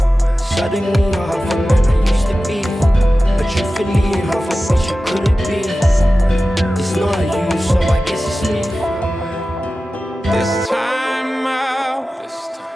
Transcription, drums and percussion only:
0.51 bombo low
0.97 bombo low
1.11 bombo low
1.43 bombo low
1.58 bombo low
1.72 bombo low
2.18 bombo low
2.33 bombo low
2.64 bombo low
2.80 bombo low
2.94 bombo low
3.40 bombo low
3.55 bombo low
3.85 bombo low
4.00 bombo low
4.16 bombo low
4.62 bombo low
4.77 bombo low
5.08 bombo rim
5.22 bombo low
5.38 bombo low
5.84 bombo low
5.98 bombo low
6.29 bombo low
6.44 bombo low
6.59 bombo low
7.05 bombo low
7.20 bombo low
7.51 bombo low
7.66 bombo low
7.81 bombo low
8.27 bombo low
8.42 bombo low
8.73 bombo low
8.88 bombo low
9.03 bombo low
9.49 bombo low
10.25 bombo low

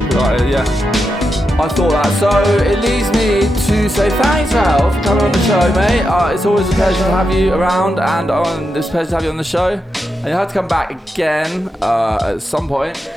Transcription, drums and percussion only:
0.11 snare, closed hi-hat
0.25 closed hi-hat
0.39 kick, closed hi-hat
0.52 closed hi-hat
0.66 closed hi-hat
0.80 closed hi-hat
0.94 snare, closed hi-hat
1.07 closed hi-hat
1.21 open hi-hat
1.35 closed hi-hat
1.49 kick, closed hi-hat
1.63 closed hi-hat
1.76 closed hi-hat
1.90 closed hi-hat
2.04 snare, closed hi-hat
2.18 closed hi-hat
2.31 closed hi-hat
2.45 closed hi-hat
2.59 kick, closed hi-hat
2.73 closed hi-hat
2.86 snare, closed hi-hat
3.00 closed hi-hat
3.14 snare, closed hi-hat
3.27 closed hi-hat
3.41 open hi-hat
3.55 closed hi-hat
3.69 kick, closed hi-hat
3.82 closed hi-hat
3.96 closed hi-hat
4.10 closed hi-hat
4.24 snare, closed hi-hat
4.38 closed hi-hat
4.51 snare, closed hi-hat
4.65 closed hi-hat
4.79 kick, closed hi-hat
4.92 closed hi-hat
5.06 closed hi-hat
5.20 closed hi-hat
5.34 snare, closed hi-hat
5.47 closed hi-hat
5.61 open hi-hat
5.75 closed hi-hat
5.89 kick, snare
6.71 kick, crash

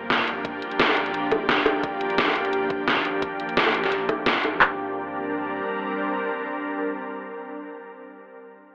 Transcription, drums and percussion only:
0.10 snare, closed hi-hat
0.19 kick
0.28 closed hi-hat
0.45 kick, closed hi-hat
0.62 closed hi-hat
0.71 closed hi-hat
0.80 snare, closed hi-hat
0.89 high bongo
0.97 closed hi-hat
1.06 closed hi-hat
1.14 closed hi-hat
1.32 kick, closed hi-hat, high bongo
1.49 snare, closed hi-hat
1.58 kick
1.66 closed hi-hat, high bongo
1.84 kick, closed hi-hat
2.01 closed hi-hat
2.10 closed hi-hat
2.18 snare, closed hi-hat
2.28 high bongo
2.36 closed hi-hat
2.45 closed hi-hat
2.53 closed hi-hat
2.70 kick, closed hi-hat
2.88 snare, closed hi-hat
2.97 kick
3.05 closed hi-hat
3.22 kick, closed hi-hat
3.40 closed hi-hat
3.49 closed hi-hat
3.57 snare, closed hi-hat
3.66 high bongo
3.74 closed hi-hat
3.84 snare, closed hi-hat
3.92 closed hi-hat
4.09 kick, closed hi-hat, high bongo
4.26 snare, closed hi-hat
4.35 kick
4.44 closed hi-hat, high bongo
4.61 kick, clap

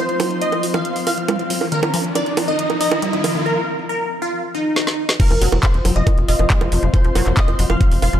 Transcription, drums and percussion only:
0.09 closed hi-hat
0.20 open hi-hat, high bongo
0.31 closed hi-hat
0.42 closed hi-hat
0.52 closed hi-hat, high bongo
0.63 open hi-hat
0.74 closed hi-hat, high bongo
0.85 closed hi-hat
0.96 open hi-hat
1.07 open hi-hat, high bongo
1.18 closed hi-hat
1.28 closed hi-hat, high bongo
1.39 closed hi-hat
1.50 open hi-hat
1.61 high bongo
1.72 closed hi-hat
1.83 closed hi-hat, high bongo
1.94 open hi-hat
2.05 closed hi-hat
2.15 closed hi-hat, high bongo
2.26 closed hi-hat
2.37 open hi-hat, high bongo
2.48 closed hi-hat
2.59 closed hi-hat
2.70 closed hi-hat, high bongo
2.81 open hi-hat
2.92 closed hi-hat, high bongo
3.02 closed hi-hat
3.13 closed hi-hat
3.24 open hi-hat, high bongo
4.76 snare
4.87 snare
5.09 snare
5.20 kick, closed hi-hat, crash
5.31 closed hi-hat, high bongo
5.42 open hi-hat
5.52 high bongo
5.63 kick, clap, closed hi-hat
5.74 closed hi-hat
5.85 open hi-hat, high bongo
5.96 closed hi-hat
6.07 kick, closed hi-hat, high bongo
6.18 closed hi-hat
6.28 open hi-hat
6.39 closed hi-hat, high bongo
6.50 kick, clap, closed hi-hat
6.61 closed hi-hat, high bongo
6.72 open hi-hat
6.83 closed hi-hat
6.94 kick, closed hi-hat, high bongo
7.05 closed hi-hat
7.15 open hi-hat, high bongo
7.26 clap
7.37 kick, clap, closed hi-hat
7.48 closed hi-hat, high bongo
7.59 open hi-hat
7.70 closed hi-hat, high bongo
7.81 kick, closed hi-hat
7.92 open hi-hat
8.02 open hi-hat, high bongo
8.13 closed hi-hat

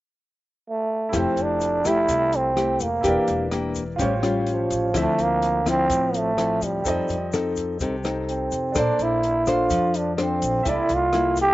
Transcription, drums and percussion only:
1.13 kick, cross-stick, closed hi-hat, shaker
1.37 closed hi-hat, shaker
1.61 closed hi-hat, shaker
1.85 kick, cross-stick, closed hi-hat, shaker
2.09 kick, closed hi-hat, shaker
2.32 closed hi-hat, shaker
2.57 cross-stick, closed hi-hat
2.80 kick, closed hi-hat, shaker
3.04 kick, closed hi-hat, shaker
3.28 closed hi-hat, shaker
3.51 cross-stick, closed hi-hat
3.75 kick, closed hi-hat, shaker
3.99 kick, closed hi-hat, shaker
4.23 cross-stick, closed hi-hat, shaker
4.46 closed hi-hat
4.70 kick, closed hi-hat, shaker
4.94 kick, cross-stick, closed hi-hat, shaker
5.19 closed hi-hat, shaker
5.42 closed hi-hat
5.66 kick, cross-stick, closed hi-hat, shaker
5.90 kick, closed hi-hat, shaker
6.14 closed hi-hat, shaker
6.38 cross-stick, closed hi-hat
6.62 kick, closed hi-hat, shaker
6.85 kick, closed hi-hat, shaker
7.08 closed hi-hat, shaker
7.33 cross-stick, closed hi-hat, shaker
7.56 kick, closed hi-hat, shaker
7.80 kick, closed hi-hat, shaker
8.04 cross-stick, closed hi-hat, shaker
8.29 closed hi-hat
8.52 kick, closed hi-hat, shaker
8.75 kick, cross-stick, closed hi-hat, shaker
8.99 closed hi-hat, shaker
9.23 closed hi-hat
9.46 kick, cross-stick, closed hi-hat, shaker
9.70 kick, closed hi-hat, shaker
9.94 closed hi-hat, shaker
10.18 cross-stick, closed hi-hat
10.42 kick, closed hi-hat, shaker
10.65 kick, closed hi-hat, shaker
10.89 closed hi-hat, shaker
11.13 cross-stick, closed hi-hat
11.36 kick, closed hi-hat, shaker

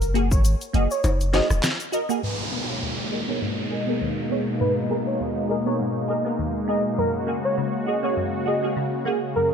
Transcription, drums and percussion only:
0.02 closed hi-hat, shaker
0.15 closed hi-hat
0.31 kick, shaker
0.45 closed hi-hat, shaker
0.61 closed hi-hat, shaker
0.74 closed hi-hat
0.91 shaker
1.04 closed hi-hat, high timbale, shaker
1.21 closed hi-hat, shaker
1.34 snare, closed hi-hat, high timbale
1.50 cross-stick, shaker
1.63 snare, clap, closed hi-hat, shaker
1.80 closed hi-hat, shaker
1.93 closed hi-hat, shaker
2.10 shaker

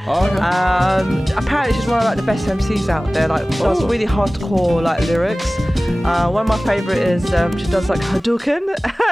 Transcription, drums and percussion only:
0.21 kick, closed hi-hat, shekere
0.37 closed hi-hat, high conga
0.51 closed hi-hat, shekere
0.67 kick, closed hi-hat
0.80 snare, closed hi-hat, shekere
0.97 snare, closed hi-hat
1.10 open hi-hat, high conga, low conga, shekere
1.27 kick
1.40 snare, closed hi-hat, shekere
1.57 closed hi-hat
1.70 kick, snare, closed hi-hat, high conga, shekere
1.87 snare, closed hi-hat
1.99 closed hi-hat, shekere
2.16 snare, closed hi-hat, high conga
2.30 closed hi-hat, high conga, low conga, shekere
2.46 snare, closed hi-hat, low conga
2.59 kick, closed hi-hat, shekere
2.76 high conga
2.89 kick, closed hi-hat, shekere
3.06 kick
3.19 snare, closed hi-hat, high conga, shekere
3.35 snare, closed hi-hat
3.49 open hi-hat, high conga, low conga, shekere
3.66 kick
3.80 closed hi-hat, shekere
3.96 closed hi-hat
4.09 kick, closed hi-hat, high conga, shekere
4.25 snare, closed hi-hat
4.38 closed hi-hat, shekere
4.54 snare, closed hi-hat, high conga
4.69 open hi-hat, low conga, shekere
4.85 snare, closed hi-hat, low conga
4.99 kick, closed hi-hat, shekere
5.15 closed hi-hat, high conga
5.28 closed hi-hat, shekere
5.44 kick, snare, closed hi-hat
5.58 closed hi-hat, high conga, shekere
5.74 snare, closed hi-hat
5.88 open hi-hat, high conga, low conga, shekere
6.04 kick
6.18 closed hi-hat, shekere
6.35 closed hi-hat
6.47 kick, closed hi-hat, high conga, shekere
6.64 snare, closed hi-hat
6.77 snare, closed hi-hat, shekere
6.93 snare, closed hi-hat, high conga
7.06 closed hi-hat, high conga, low conga, shekere
7.23 snare, closed hi-hat, high conga, low conga
7.36 kick, closed hi-hat, shekere
7.52 high conga
7.66 kick, closed hi-hat, shekere
7.83 kick
7.95 closed hi-hat, shekere
8.13 snare, closed hi-hat

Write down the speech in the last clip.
Oh, okay. Um, apparently she's one of like the best MCs out there. Like does Oh. really hardcore like lyrics. Uh, one of my favorite is um, she does like Hadouken,